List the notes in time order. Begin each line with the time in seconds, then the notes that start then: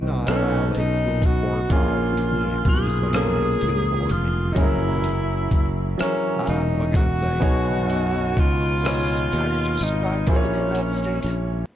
Already playing: C2 C3 C4 D#4 F#4 A#4
0.26 B1 B2 B3 C#4 D#4 A4, cross-stick, closed hi-hat
0.75 B1 D#4, closed hi-hat
1.22 F#4, kick, closed hi-hat
1.69 A#1 A#2 A#3 C#4 F4 G#4, kick, closed hi-hat
2.17 closed hi-hat
2.65 B1 G#4, kick, closed hi-hat
3.11 A#2 A#3 C#4 F4 A4, cross-stick, closed hi-hat
3.16 G#4
3.22 A#4
3.61 C#2, closed hi-hat
4.09 F1 F4, closed hi-hat
4.52 F#3 C#4 D#4, kick, closed hi-hat
4.57 F#1 E4 G#4 A#4
5.04 closed hi-hat
5.51 F#1, kick, closed hi-hat
5.98 E3 F#3 C#4 G#4 A#4, muted fretless electric bass stroke, cross-stick, closed hi-hat
6.02 C#4
6.47 E1 D#4, closed hi-hat
6.94 F#4, kick, closed hi-hat
7.40 B1 B2 B3 D#4 G#4 C#5, kick, closed hi-hat
7.90 closed hi-hat
8.37 C#2 F4, kick, closed hi-hat
8.83 B2 B3 D#4 G#4 C#5, cross-stick, closed hi-hat
9.32 D#2, closed hi-hat
9.81 G#1 D#4, closed hi-hat
10.26 A#1 A#2 A#3 E4 G#4 C5, kick, closed hi-hat
10.30 C#4
10.36 C#5
10.75 closed hi-hat
11.23 A#1, closed hi-hat